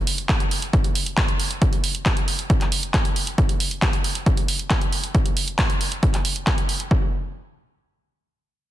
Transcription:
0.07 open hi-hat
0.18 closed hi-hat
0.29 kick, clap, closed hi-hat
0.40 closed hi-hat
0.51 open hi-hat
0.62 closed hi-hat
0.73 kick, closed hi-hat
0.84 closed hi-hat
0.95 open hi-hat
1.06 closed hi-hat
1.17 kick, clap, closed hi-hat
1.29 closed hi-hat
1.40 open hi-hat
1.51 closed hi-hat
1.62 kick, closed hi-hat
1.73 closed hi-hat
1.84 open hi-hat
1.95 closed hi-hat
2.06 kick, clap, closed hi-hat
2.17 closed hi-hat
2.28 open hi-hat
2.39 closed hi-hat
2.50 kick, closed hi-hat
2.61 clap, closed hi-hat
2.72 open hi-hat
2.83 closed hi-hat
2.94 kick, clap, closed hi-hat
3.05 closed hi-hat
3.16 open hi-hat
3.27 closed hi-hat
3.38 kick, closed hi-hat
3.49 closed hi-hat
3.60 open hi-hat
3.71 closed hi-hat
3.82 kick, clap, closed hi-hat
3.93 closed hi-hat
4.04 open hi-hat
4.15 closed hi-hat
4.26 kick, closed hi-hat
4.37 closed hi-hat
4.48 open hi-hat
4.59 closed hi-hat
4.70 kick, clap, closed hi-hat
4.82 closed hi-hat
4.92 open hi-hat
5.04 closed hi-hat
5.15 kick, closed hi-hat
5.26 closed hi-hat
5.37 open hi-hat
5.48 closed hi-hat
5.59 kick, clap, closed hi-hat
5.70 closed hi-hat
5.81 open hi-hat
5.92 closed hi-hat
6.03 kick, closed hi-hat
6.14 clap, closed hi-hat
6.25 open hi-hat
6.36 closed hi-hat
6.47 kick, clap, closed hi-hat
6.58 closed hi-hat
6.69 open hi-hat
6.80 closed hi-hat
6.91 kick

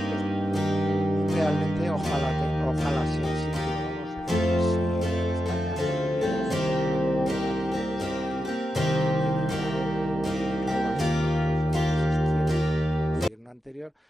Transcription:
Already playing: G2 C3 D#3 A#3 D#4 G4
0.53 D#3 A#3 D#4 G4
1.28 D#3 A#3 D#4 G4
2.03 D#2 D#3 F3 A#3 D#4 G4
2.78 F3 A#3 D#4 G4
3.23 A#3 D#4 G4
3.53 F3 A#3 D#4 G4
4.27 F2 C3 F3 A3 C4 A4
5.01 F3 A3 C4 A4
5.46 F3 A3 C4 A4
5.76 D2 F3 A3 C4 A4
6.21 C2 F3 A3 C4 A4
6.50 C2 C3 D#3 A#3 C4 G4
7.26 D#3 A#3 C4 G4
7.72 A#3 C4 G4
8.00 D#3 A#3 C4 G4
8.45 A#3 C4 G4
8.74 C2 C3 D#3 A#3 C4 G4
9.49 D#3 A#3 C4 G4
10.24 D#3 A#3 C4 G4
10.67 A#3 C4 G4
10.98 D#2 D#3 A#3 F4 G4
11.73 D#3 A#3 F4 G4
12.47 D#3 A#3 F4 G4
13.21 F2 C3 F3 A3 C4 A4

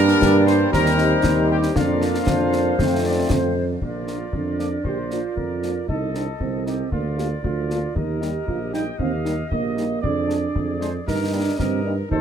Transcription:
Already playing: G2 G3 A#3 D4 G4 A#4 D5 A#5
0.08 snare
0.21 G2, concert bass drum, snare
0.47 C5 C6, snare
0.71 D#2 G3 C4 D#4 G4 A#4 C5 A#5, concert bass drum, snare
0.86 snare
0.98 snare
1.23 D#2, concert bass drum, snare
1.51 G4 G5
1.63 snare
1.75 F2 F3 A#3 D4 F4 A#4 D5 F5, concert bass drum, snare
2.02 snare
2.15 snare
2.27 F2 C5, concert bass drum, snare
2.53 snare
2.77 F2 F3 A3 C4, concert bass drum, snare
3.04 D5
3.30 F2 C5, concert bass drum, snare
3.82 A#1 F4 A#4 D5, concert bass drum
4.07 F3 A#3 D4, snare
4.33 F2 D4, concert bass drum
4.59 F3 A#3 D4 D5, snare
4.84 A#1 G4 C5, concert bass drum
5.11 F3 A#3 D4 F4, snare
5.36 F2 A#4, concert bass drum
5.63 F3 A#3 D4, snare
5.88 C2 D#4 A4 D#5, concert bass drum
6.14 C4 D4 D#4, snare
6.39 C2 C4, concert bass drum
6.66 C4 D#4 G4, snare
6.91 D2 A#3 F4 A#4 D5, concert bass drum
7.17 A#3 D4 F4 G4, snare
7.43 D2 F4, concert bass drum
7.70 A#3 D4 F4, snare
7.95 D#2 D#4 G4 A#4 D#5, concert bass drum
8.21 G3 A#3 D#4 G4, snare
8.46 A#1 F4, concert bass drum
8.73 G3 A#3 D#4 G5, snare
8.99 D#2 C4 F5, concert bass drum
9.25 G3 A#3 D#4, snare
9.50 A#1 A#3 D#5, concert bass drum
9.77 G3 A#3 D#4, snare
10.02 F2 D4 G#4 D5, concert bass drum
10.28 G#3 D4, snare
10.56 F2, concert bass drum
10.80 G#3 D4 C5, snare
11.07 G2 D#4 G4 A#4 D#5, concert bass drum, snare
11.32 G3 A#3 D4 D#4
11.59 G2 C4 A#4, concert bass drum, snare
11.83 G3 A#3 D4 D#4
12.10 D#2 D#4 F4 A4 C5, concert bass drum

